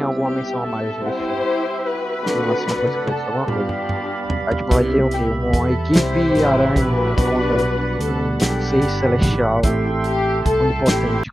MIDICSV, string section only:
0, 0, Header, 1, 2, 480
1, 0, Start_track
1, 0, Key_signature, 1, "major"
1, 0, Tempo, 820232
1, 1317, Time_signature, 6, 3, 24, 8
1, 6575, End_track
2, 0, Start_track
2, 0, Title_t, "String section"
2, 0, Program_c, 0, 48
2, 132, Note_on_c, 0, 67, 84
2, 348, Note_off_c, 0, 67, 0
2, 380, Note_on_c, 0, 69, 88
2, 602, Note_on_c, 0, 64, 73
2, 603, Note_on_c, 0, 67, 68
2, 609, Note_off_c, 0, 69, 0
2, 610, Note_on_c, 0, 72, 103
2, 1083, Note_off_c, 0, 72, 0
2, 1091, Note_on_c, 0, 66, 67
2, 1096, Note_on_c, 0, 71, 94
2, 1296, Note_off_c, 0, 64, 0
2, 1297, Note_off_c, 0, 67, 0
2, 1781, Note_off_c, 0, 66, 0
2, 1806, Note_off_c, 0, 71, 0
2, 1807, Note_on_c, 0, 69, 79
2, 2042, Note_off_c, 0, 69, 0
2, 2046, Note_on_c, 0, 67, 66
2, 2048, Note_on_c, 0, 62, 50
2, 2050, Note_on_c, 0, 59, 53
2, 2581, Note_off_c, 0, 67, 0
2, 2739, Note_off_c, 0, 62, 0
2, 2740, Note_off_c, 0, 59, 0
2, 3007, Note_on_c, 0, 67, 74
2, 3113, Note_off_c, 0, 67, 0
2, 3240, Note_on_c, 0, 69, 79
2, 3462, Note_off_c, 0, 69, 0
2, 3473, Note_on_c, 0, 72, 100
2, 3475, Note_on_c, 0, 67, 72
2, 3477, Note_on_c, 0, 64, 67
2, 3955, Note_off_c, 0, 72, 0
2, 3972, Note_on_c, 0, 62, 68
2, 3973, Note_on_c, 0, 71, 93
2, 3974, Note_on_c, 0, 66, 68
2, 4173, Note_off_c, 0, 67, 0
2, 4174, Note_off_c, 0, 64, 0
2, 4661, Note_off_c, 0, 62, 0
2, 4662, Note_off_c, 0, 66, 0
2, 4662, Note_off_c, 0, 71, 0
2, 4691, Note_on_c, 0, 69, 82
2, 4924, Note_off_c, 0, 69, 0
2, 4930, Note_on_c, 0, 62, 52
2, 4933, Note_on_c, 0, 67, 67
2, 5442, Note_off_c, 0, 67, 0
2, 5620, Note_off_c, 0, 62, 0
2, 5891, Note_on_c, 0, 67, 95
2, 6108, Note_off_c, 0, 67, 0
2, 6129, Note_on_c, 0, 69, 94
2, 6363, Note_off_c, 0, 69, 0
2, 6370, Note_on_c, 0, 60, 63
2, 6373, Note_on_c, 0, 64, 67
2, 6375, Note_on_c, 0, 67, 87
2, 6575, Note_off_c, 0, 60, 0
2, 6575, Note_off_c, 0, 64, 0
2, 6575, Note_off_c, 0, 67, 0
2, 6575, End_track
0, 0, End_of_file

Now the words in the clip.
alguma menção a Miles nesse filme. Uma cena pós-créditos, alguma coisa. Aí tipo, uhum. vai ter o quê? Uma equipe aranha contra um ser celestial onipotente.